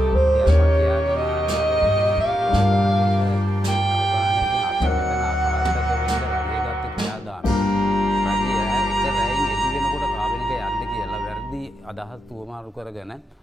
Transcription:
0.00 0.10 C2 soft
0.00 0.45 G3 soft
0.00 0.44 A3 medium
0.00 0.43 C4 medium
0.00 0.46 C4 soft
0.00 0.44 D#4 medium
0.00 0.45 D#4 soft
0.00 4.77 G4 medium
0.00 0.17 A4 medium
0.00 0.46 A4 soft
0.13 0.43 D2 medium
0.13 0.51 C5 medium
0.43 1.78 D#2 medium
0.43 2.50 D#3 medium
0.43 4.77 A#3 medium
0.43 2.50 C#4 medium
0.43 2.52 C#4 soft
0.43 2.53 D#4 soft
0.43 2.51 G4 soft
0.43 brush sweep soft
0.43 snare soft
0.48 2.54 A#4 soft
0.48 1.18 C#5 medium
1.16 2.18 D#5 medium
1.48 brush sweep soft
1.48 snare soft
1.48 hi-hat pedal soft
1.82 2.14 G2 medium
2.17 2.50 F#2 medium
2.17 3.40 F5 medium
2.48 4.79 G3 medium
2.48 4.81 D4 soft
2.48 4.78 D4 medium
2.52 4.37 G2 medium
2.52 4.79 F3 medium
2.52 4.82 F4 soft
2.52 brush sweep soft
2.52 snare soft
2.59 4.81 A#4 medium
3.64 brush sweep soft
3.64 snare soft
3.64 hi-hat pedal soft
3.68 4.87 G5 medium
4.41 muted upright bass stroke soft
4.80 6.93 D2 medium
4.80 7.26 D#3 medium
4.80 7.45 F#3 soft
4.80 7.26 A#3 medium
4.80 7.26 C4 medium
4.80 7.45 C4 soft
4.80 7.45 D#4 soft
4.80 7.26 F#4 medium
4.80 7.45 A#4 soft
4.80 mid tom soft
4.86 7.00 F#5 medium
5.65 mid tom soft
6.08 snare soft
6.08 hi-hat pedal soft
6.97 muted upright bass stroke soft
6.97 snare medium
7.43 11.53 G1 medium
7.43 11.57 G2 medium
7.43 11.53 F3 medium
7.43 11.57 G3 soft
7.43 11.58 A#3 soft
7.43 11.53 D4 medium
7.43 11.59 F4 medium
7.43 11.52 G4 medium
7.43 11.60 A#4 medium
7.43 kick soft
7.43 ride soft
7.48 11.57 A#5 medium

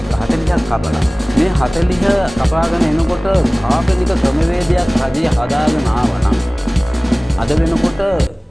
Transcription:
0.03 snare medium
0.11 0.27 D#1 loud
0.11 0.99 B3 loud
0.11 0.99 F#4 loud
0.11 0.99 G#4 medium
0.11 0.99 A#4 loud
0.11 0.99 C#5 loud
0.11 kick medium
0.11 closed hi-hat medium
0.20 snare soft
0.29 0.81 G#1 medium
0.29 snare loud
0.29 closed hi-hat medium
0.38 snare medium
0.47 kick loud
0.47 closed hi-hat medium
0.57 snare loud
0.65 closed hi-hat medium
0.83 1.09 D#2 loud
0.83 closed hi-hat medium
0.92 snare soft
1.00 1.53 B3 medium
1.00 1.53 F#4 medium
1.00 1.52 G#4 medium
1.00 1.53 A#4 medium
1.00 1.53 C#5 loud
1.00 kick loud
1.00 closed hi-hat medium
1.10 1.53 G#1 loud
1.10 closed hi-hat soft
1.19 snare soft
1.19 closed hi-hat medium
1.29 snare soft
1.37 snare loud
1.37 closed hi-hat medium
1.48 snare soft
1.54 2.25 D#1 loud
1.54 2.42 B3 loud
1.54 2.42 F#4 loud
1.54 2.42 G#4 medium
1.54 2.42 A#4 loud
1.54 2.42 C#5 loud
1.54 kick medium
1.54 closed hi-hat medium
1.64 snare soft
1.73 closed hi-hat medium
1.82 kick medium
1.91 snare soft
1.91 closed hi-hat medium
2.01 snare medium
2.08 snare loud
2.08 closed hi-hat medium
2.27 snare soft
2.27 closed hi-hat medium
2.36 2.44 G#1 loud
2.36 snare soft
2.44 2.96 B3 medium
2.44 2.97 F#4 medium
2.44 2.97 G#4 medium
2.44 2.96 A#4 medium
2.44 2.96 C#5 loud
2.44 kick loud
2.44 closed hi-hat medium
2.54 2.97 G#1 loud
2.63 snare medium
2.63 closed hi-hat medium
2.72 snare soft
2.81 snare loud
2.81 closed hi-hat medium
2.90 snare medium
2.99 3.15 D#1 medium
2.99 kick medium
2.99 closed hi-hat medium
3.08 snare soft
3.16 3.72 G#1 loud
3.35 kick loud
3.35 closed hi-hat medium
3.44 snare loud
3.53 snare loud
3.53 closed hi-hat medium
3.70 3.96 B1 medium
3.70 snare loud
3.70 closed hi-hat medium
3.80 snare medium
3.88 4.40 D4 medium
3.88 4.40 A4 medium
3.88 4.40 B4 medium
3.88 4.40 C#5 medium
3.88 4.40 E5 loud
3.88 kick loud
3.88 closed hi-hat medium
3.98 4.40 B1 loud
3.98 closed hi-hat soft
4.06 snare soft
4.06 closed hi-hat medium
4.15 snare soft
4.24 snare loud
4.24 closed hi-hat medium
4.33 snare soft
4.41 5.12 F#1 loud
4.41 5.30 D4 loud
4.41 5.30 A4 loud
4.41 5.30 B4 medium
4.41 5.30 C#5 loud
4.41 5.30 E5 loud
4.41 kick medium
4.41 closed hi-hat medium
4.52 snare soft
4.61 closed hi-hat medium
4.70 kick medium
4.78 snare soft
4.78 closed hi-hat medium
4.88 snare medium
4.95 snare loud
4.95 closed hi-hat medium
5.14 snare soft
5.14 closed hi-hat medium
5.23 5.31 B1 loud
5.23 snare soft
5.31 5.84 D4 medium
5.31 5.84 A4 medium
5.31 5.84 B4 medium
5.31 5.84 C#5 medium
5.31 5.84 E5 loud
5.31 kick loud
5.31 closed hi-hat medium
5.41 5.84 B1 loud
5.50 snare soft
5.50 closed hi-hat medium
5.59 snare soft
5.67 snare loud
5.67 closed hi-hat medium
5.78 snare medium
5.85 6.02 F#1 loud
5.85 6.73 D4 loud
5.85 6.73 A4 loud
5.85 6.73 B4 loud
5.85 6.73 C#5 medium
5.85 6.74 E5 loud
5.85 kick medium
5.85 closed hi-hat medium
5.95 snare soft
6.03 6.56 B1 medium
6.03 snare loud
6.03 closed hi-hat medium
6.13 snare soft
6.22 kick medium
6.22 closed hi-hat medium
6.31 snare loud
6.40 closed hi-hat medium
6.58 6.84 F#1 loud
6.58 closed hi-hat medium
6.67 snare soft
6.75 7.27 D4 medium
6.75 7.27 A4 medium
6.75 7.27 B4 medium
6.75 7.27 C#5 medium
6.75 7.27 E5 loud
6.75 kick loud
6.75 closed hi-hat medium
6.85 7.28 B1 loud
6.85 closed hi-hat soft
6.94 snare soft
6.94 closed hi-hat medium
7.04 snare soft
7.12 snare loud
7.12 closed hi-hat medium
7.21 snare soft
7.30 8.00 F#1 loud
7.30 8.17 D4 loud
7.30 8.17 A4 loud
7.30 8.17 B4 loud
7.30 8.17 C#5 medium
7.30 8.17 E5 loud
7.30 kick medium
7.30 closed hi-hat medium
7.40 snare soft
7.48 closed hi-hat medium
7.57 kick loud
7.65 snare soft
7.65 closed hi-hat medium
7.75 snare medium
7.84 snare loud
7.84 closed hi-hat medium
8.11 8.19 B1 loud
8.19 8.27 D4 medium
8.19 8.27 A4 medium
8.19 8.27 B4 medium
8.19 8.27 C#5 medium
8.19 8.27 E5 loud
8.19 kick loud
8.19 closed hi-hat medium

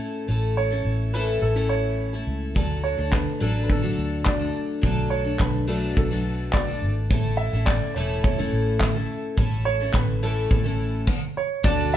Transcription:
0.00 0.27 A3 soft
0.00 0.27 C#4 soft
0.00 0.28 E4 soft
0.00 0.28 A4 soft
0.28 0.81 A1 medium
0.28 0.71 A3 medium
0.28 0.71 C#4 medium
0.28 0.70 E4 medium
0.28 0.69 A4 medium
0.57 1.10 C#5 medium
0.71 1.13 A3 soft
0.71 1.13 C#4 soft
0.71 1.14 E4 soft
0.71 1.13 A4 soft
0.85 1.38 A1 medium
1.13 1.56 A2 medium
1.13 1.56 E3 medium
1.13 1.56 A3 medium
1.13 1.55 C#4 medium
1.13 1.55 E4 medium
1.13 1.55 A4 medium
1.13 1.43 B4 medium
1.42 2.23 A1 medium
1.42 1.71 A4 medium
1.56 2.14 A2 medium
1.56 2.13 E3 soft
1.56 2.15 A3 medium
1.56 2.13 C#4 medium
1.56 2.13 E4 medium
1.56 2.13 A4 medium
1.69 2.23 C#5 medium
2.13 2.54 A3 soft
2.13 2.55 C#4 soft
2.13 2.56 E4 soft
2.13 2.56 A4 soft
2.27 2.53 C#2 medium
2.55 2.95 D2 medium
2.55 2.98 F#3 medium
2.55 2.98 A3 medium
2.55 2.97 D4 medium
2.55 2.96 A4 medium
2.55 kick medium
2.84 3.13 C#5 medium
2.97 3.25 D2 medium
2.97 3.40 A3 soft
2.97 3.40 D4 soft
2.97 3.41 A4 soft
3.12 3.39 B4 medium
3.12 kick medium
3.12 clap medium
3.40 3.94 A1 medium
3.40 3.83 D3 medium
3.40 3.82 F#3 medium
3.40 3.82 A3 medium
3.40 3.82 D4 medium
3.40 3.63 A4 medium
3.40 3.81 A4 medium
3.63 3.70 B4 medium
3.70 4.29 A4 medium
3.70 kick loud
3.82 5.67 D3 medium
3.82 4.81 F#3 soft
3.82 4.41 A3 medium
3.82 4.40 D4 medium
3.82 4.39 A4 medium
3.98 4.51 D2 medium
4.25 4.67 D5 medium
4.25 kick medium
4.25 clap medium
4.39 4.82 A3 soft
4.39 4.82 D4 soft
4.39 4.83 A4 soft
4.81 5.36 B1 medium
4.81 5.25 F#3 medium
4.81 5.26 A3 medium
4.81 5.24 D4 medium
4.81 5.23 A4 medium
4.81 kick medium
5.10 5.40 C#5 medium
5.24 5.67 A3 soft
5.24 5.68 D4 soft
5.24 5.68 A4 soft
5.39 5.93 B1 medium
5.39 5.69 B4 medium
5.39 kick medium
5.39 clap medium
5.67 6.11 B2 medium
5.67 6.10 F#3 medium
5.67 6.10 A3 medium
5.67 6.10 D4 medium
5.67 5.95 A4 medium
5.67 6.09 A4 medium
5.97 6.83 B1 medium
5.97 6.56 A4 medium
5.97 kick medium
6.10 6.68 B2 medium
6.10 6.68 F#3 medium
6.10 6.69 A3 medium
6.10 6.67 D4 medium
6.10 6.66 A4 medium
6.53 6.93 D5 medium
6.53 kick medium
6.53 clap medium
6.67 7.09 A3 soft
6.67 7.11 D4 soft
6.67 7.10 A4 soft
6.82 7.08 G#1 medium
7.10 7.50 A1 medium
7.10 7.53 A3 medium
7.10 7.53 C#4 medium
7.10 7.53 E4 medium
7.10 7.52 A4 medium
7.10 kick loud
7.37 7.67 E5 medium
7.53 7.79 A1 medium
7.53 7.95 A3 soft
7.53 7.96 C#4 soft
7.53 7.96 E4 soft
7.53 7.96 A4 soft
7.66 7.93 D5 medium
7.66 kick loud
7.66 clap medium
7.94 8.49 E1 medium
7.94 8.38 A2 medium
7.94 8.39 E3 medium
7.94 8.39 A3 medium
7.94 8.38 C#4 medium
7.94 8.38 E4 medium
7.94 8.37 A4 medium
7.94 8.22 C#5 medium
8.24 8.82 C#5 medium
8.24 kick loud
8.38 8.96 A2 medium
8.38 8.96 E3 soft
8.38 8.97 A3 medium
8.38 8.95 C#4 medium
8.38 8.94 E4 medium
8.38 8.94 A4 medium
8.52 9.05 A1 medium
8.80 9.20 E5 medium
8.80 kick medium
8.80 clap medium
8.95 9.36 A3 soft
8.95 9.37 C#4 soft
8.95 9.37 E4 soft
8.95 9.37 A4 soft
9.37 9.90 A1 medium
9.37 9.80 A3 medium
9.37 9.80 C#4 medium
9.37 9.80 E4 medium
9.37 9.79 A4 medium
9.37 kick medium
9.65 9.95 C#5 loud
9.80 10.22 A3 soft
9.80 10.22 C#4 soft
9.80 10.22 E4 soft
9.80 10.23 A4 soft
9.94 10.47 A1 medium
9.94 10.24 B4 medium
9.94 kick loud
9.94 clap medium
10.23 10.65 A2 medium
10.23 10.64 E3 medium
10.23 10.64 A3 medium
10.23 10.64 C#4 medium
10.23 10.63 E4 medium
10.23 11.04 A4 medium
10.23 10.63 A4 medium
10.51 11.05 A1 medium
10.51 kick loud
10.64 11.08 A2 medium
10.64 11.08 E3 medium
10.64 11.08 A3 soft
10.64 11.08 C#4 medium
10.64 11.07 E4 medium
10.64 11.07 A4 medium
11.07 kick medium
11.07 crash medium
11.37 11.66 C#5 medium
11.63 11.97 D2 loud
11.63 11.97 D3 medium
11.63 11.97 A3 medium
11.63 11.97 D4 medium
11.63 11.97 F#4 medium
11.63 11.97 A4 medium
11.63 11.94 D5 medium
11.63 kick loud
11.92 tambourine medium

